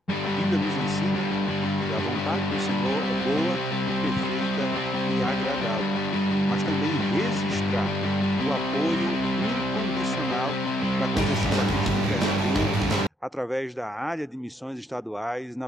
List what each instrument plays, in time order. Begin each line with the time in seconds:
0.09 overdriven electric guitar G2 D3 G3
0.26 overdriven electric guitar G2 D3 G3
0.43 overdriven electric guitar G2 D3 G3
0.61 overdriven electric guitar G2 D3 G3
0.78 overdriven electric guitar G2 D3 G3
0.95 overdriven electric guitar G2 D3 G3
1.14 overdriven electric guitar G2 D3 G3
1.30 overdriven electric guitar G2 D3 G3
1.47 overdriven electric guitar G2 D3 G3
1.64 overdriven electric guitar G2 D3 G3
1.81 overdriven electric guitar G2 D3 G3
1.98 overdriven electric guitar G2 D3 G3
2.16 overdriven electric guitar G2 D3 G3
2.33 overdriven electric guitar G2 D3 G3
2.52 overdriven electric guitar G2 D3 G3
2.68 overdriven electric guitar G2 D3 G3
2.85 overdriven electric guitar C3 G3 C4
3.03 overdriven electric guitar C3 G3 C4
3.19 overdriven electric guitar C3 G3 C4
3.37 overdriven electric guitar C3 G3 C4
3.54 overdriven electric guitar C3 G3 C4
3.71 overdriven electric guitar C3 G3 C4
3.88 overdriven electric guitar C3 G3 C4
4.06 overdriven electric guitar C3 G3 C4
4.23 overdriven electric guitar C3 G3 C4
4.41 overdriven electric guitar C3 G3 C4
4.58 overdriven electric guitar C3 G3 C4
4.72 overdriven electric guitar C3, distorted electric guitar C4
4.76 overdriven electric guitar G3 C4
4.94 overdriven electric guitar C3 G3 C4
5.09 overdriven electric guitar C3 G3 C4
5.28 overdriven electric guitar C3 G3 C4
5.44 overdriven electric guitar C3 G3 C4
5.61 overdriven electric guitar G2 D3 G3
5.78 overdriven electric guitar G2 D3 G3
5.95 overdriven electric guitar G2 D3 G3
6.13 overdriven electric guitar G2 D3 G3
6.30 overdriven electric guitar G2 D3 G3
6.48 overdriven electric guitar G2 D3 G3
6.65 overdriven electric guitar G2 D3 G3
6.83 overdriven electric guitar G2 D3 G3
7.00 overdriven electric guitar G2 D3 G3
7.17 overdriven electric guitar G2 D3 G3
7.35 overdriven electric guitar G2 D3 G3
7.52 overdriven electric guitar G2 D3 G3
7.70 overdriven electric guitar G2 D3 G3
7.86 overdriven electric guitar G2 D3 G3
8.04 overdriven electric guitar G2 D3 G3
8.21 overdriven electric guitar G2 D3 G3
8.39 overdriven electric guitar C3 G3 C4
8.56 overdriven electric guitar C3 G3 C4
8.73 overdriven electric guitar C3 G3 C4
8.90 overdriven electric guitar C3 G3 C4
9.07 overdriven electric guitar C3 G3 C4
9.24 overdriven electric guitar C3 G3 C4
9.41 overdriven electric guitar C3 G3 C4
9.59 overdriven electric guitar C3 G3 C4
9.78 overdriven electric guitar C3 G3 C4
9.95 overdriven electric guitar C3 G3 C4
10.13 overdriven electric guitar C3 G3 C4
10.31 overdriven electric guitar C3 G3 C4
10.48 overdriven electric guitar C3 G3 C4
10.65 overdriven electric guitar C3 G3 C4
10.83 overdriven electric guitar C3 G3 C4
11.00 overdriven electric guitar C3 G3 C4
11.16 picked electric bass G1, overdriven electric guitar G2 D3 G3, kick, crash
11.34 picked electric bass G1, overdriven electric guitar G2 D3 G3, open hi-hat
11.43 kick
11.51 picked electric bass G1, overdriven electric guitar G2 D3 G3, snare, open hi-hat
11.67 picked electric bass G1, overdriven electric guitar G2 D3, distorted electric guitar G3, kick, open hi-hat
11.71 overdriven electric guitar G3
11.86 picked electric bass G1, overdriven electric guitar G2 D3 G3, kick, open hi-hat
12.03 picked electric bass D2, overdriven electric guitar G2 D3 G3, open hi-hat
12.20 picked electric bass G1, overdriven electric guitar G2 D3 G3, snare, open hi-hat
12.38 overdriven electric guitar G2 D3 G3, open hi-hat
12.55 picked electric bass G1, overdriven electric guitar G2 D3 G3, kick, open hi-hat
12.72 picked electric bass G1, overdriven electric guitar G2 D3 G3, open hi-hat
12.82 kick
12.90 picked electric bass G1, overdriven electric guitar G2 D3 G3, snare, open hi-hat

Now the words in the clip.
a Bíblia nos ensina que a vontade do Senhor é boa, perfeita e agradável. Mas também registrar o apoio incondicional da Convenção Batista de Pernambuco, através da área de missões estaduais, na